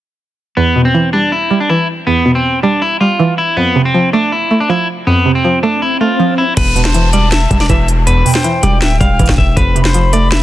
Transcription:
0.57 synth pluck E2, clean electric guitar B3
0.76 synth pluck B2
0.85 clean electric guitar C4
0.94 synth pluck E3
1.13 synth pluck G3, clean electric guitar D4
1.32 clean electric guitar E4
1.51 synth pluck G3
1.60 clean electric guitar D4
1.69 synth pluck E3, clean electric guitar E4
2.07 synth pluck E2, clean electric guitar B3
2.26 synth pluck B2
2.35 clean electric guitar C4
2.63 synth pluck G3, clean electric guitar D4
2.82 clean electric guitar E4
3.01 synth pluck G3, clean electric guitar F4
3.19 synth pluck E3
3.38 clean electric guitar E4
3.57 synth pluck F2, clean electric guitar B3
3.76 synth pluck C3
3.85 clean electric guitar C4
3.94 synth pluck F3
4.13 synth pluck A3, clean electric guitar D4
4.32 clean electric guitar E4
4.51 synth pluck A3
4.60 clean electric guitar D4
4.69 synth pluck F3, clean electric guitar E4
5.07 synth pluck F2, clean electric guitar B3, swell
5.26 synth pluck C3
5.35 clean electric guitar C4
5.45 synth pluck F3
5.63 synth pluck A3, clean electric guitar D4
5.82 clean electric guitar E4
6.01 synth pluck A3, clean electric guitar F4
6.20 synth pluck F3
6.38 clean electric guitar E4
6.57 808-style bass E1, synth pluck E2, clean electric guitar B4, kick, closed hi-hat, crash, downlifter
6.76 synth pluck B2, flute A5, closed hi-hat
6.85 clean electric guitar C5, snare, clap
6.94 synth pluck E3, closed hi-hat
7.13 synth pluck G3, clean electric guitar D5, closed hi-hat
7.32 clean electric guitar E5, snare, clap
7.51 808-style bass E1, synth pluck G3, kick, closed hi-hat
7.60 clean electric guitar D5, snare
7.69 808-style bass E1, synth pluck E3, clean electric guitar E5, kick, closed hi-hat
7.88 closed hi-hat
8.07 synth pluck E2, clean electric guitar B4, closed hi-hat
8.25 synth pluck B2, flute G5, open hi-hat
8.35 clean electric guitar C5, snare, clap
8.44 synth pluck E3, closed hi-hat
8.63 808-style bass E1, synth pluck G3, clean electric guitar D5, closed hi-hat
8.81 808-style bass D1, clean electric guitar E5, snare, clap, closed hi-hat
9.00 808-style bass E1, synth pluck G3, clean electric guitar F5, kick, closed hi-hat
9.19 808-style bass E1, synth pluck E3, kick, closed hi-hat
9.26 808-style bass E1, kick, cross-stick, snare, clap, closed hi-hat
9.32 closed hi-hat
9.38 808-style bass E1, clean electric guitar E5, kick
9.56 808-style bass F1, synth pluck F2, clean electric guitar B4, kick, closed hi-hat
9.75 synth pluck C3, flute B5, closed hi-hat
9.85 clean electric guitar C5, snare, clap
9.94 synth pluck F3, closed hi-hat
10.13 synth pluck A3, clean electric guitar D5, closed hi-hat
10.31 clean electric guitar E5, snare, clap

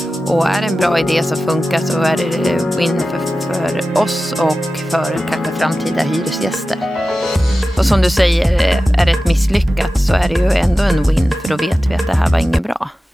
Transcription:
Already playing: analog synth pad C#3 F#3 B3 D#4 A#4, grand piano F#3 B3 C#4 D#4 A#4
0.13 shaker
0.26 shaker
0.41 shaker
0.54 shaker
0.68 shaker
0.79 grand piano F#3 A#3 C#4 F4, analog synth pad A#3 F4 G#4, shaker
0.83 grand piano G4
0.90 grand piano G#4
1.08 shaker
1.22 shaker
1.35 shaker
1.50 shaker
1.63 shaker
1.77 shaker
1.90 shaker
2.04 shaker
2.17 shaker
2.32 shaker
2.44 grand piano F#3 A#3 C#4 F4 A#4, shaker
2.59 shaker
2.72 shaker
2.86 shaker
2.97 grand piano F3 C4 C#4 D#4, analog synth pad F3 D#4 C5, shaker
3.02 grand piano G#4
3.27 shaker
3.41 shaker
3.54 shaker
3.68 shaker
3.81 shaker
3.96 shaker
4.09 shaker
4.23 shaker
4.36 shaker
4.50 shaker
4.63 shaker
4.77 shaker
4.90 shaker
5.04 shaker
5.15 grand piano E3 A3 B3 C#4, analog synth pad A3 B3 E4 G#4, shaker
5.20 grand piano G#4
5.32 shaker
5.45 cross-stick, shaker
5.59 shaker
5.72 shaker
5.86 shaker
6.00 shaker
6.14 shaker
6.26 reverse cymbal, shaker
6.41 shaker
6.54 cross-stick, shaker
6.68 shaker
6.81 grand piano D#5 F#5
6.95 grand piano C#5 E5
7.08 grand piano A4 C#5
7.22 grand piano G#4 B4
7.36 log drum bass B1, kick, crash, low conga, shaker
7.49 high conga
7.63 cross-stick, shaker
7.77 log drum bass B1, high conga, shaker
7.90 kick, low conga, shaker
8.04 high conga, shaker
8.17 log drum bass A#1, cross-stick, shaker
8.32 shaker
8.45 log drum bass F#1, kick, shaker
8.59 log drum bass B1, cross-stick, shaker
8.72 cross-stick, high conga, shaker
8.86 log drum bass A#1, shaker
8.99 kick, low conga, shaker
9.14 cross-stick, shaker
9.27 log drum bass G#1, high conga, shaker
9.41 shaker
9.54 log drum bass F#1, kick, low conga, shaker
9.68 high conga
9.81 cross-stick, shaker
9.95 log drum bass F#1, high conga, shaker
10.08 kick, low conga, shaker
10.22 high conga, shaker
10.35 log drum bass G#1, cross-stick, shaker
10.50 shaker
10.63 log drum bass F1, kick, shaker
10.77 log drum bass F#1, shaker
10.90 cross-stick, high conga, shaker
11.04 log drum bass F#1, shaker
11.17 kick, low conga, shaker
11.32 cross-stick, shaker
11.45 high conga, shaker
11.59 cross-stick, shaker
11.72 log drum bass C#2, kick, low conga, shaker
11.86 high conga
11.99 cross-stick, shaker
12.13 log drum bass C#2, high conga, shaker
12.26 kick, low conga, shaker
12.40 high conga, shaker
12.54 log drum bass C2, cross-stick, shaker

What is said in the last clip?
Och är det en bra idé som funkar så är det win för, för oss och för kanske framtida hyresgäster. Och som du säger, är det ett misslyckat så är det ju ändå en win för då vet vi att det här var inget bra.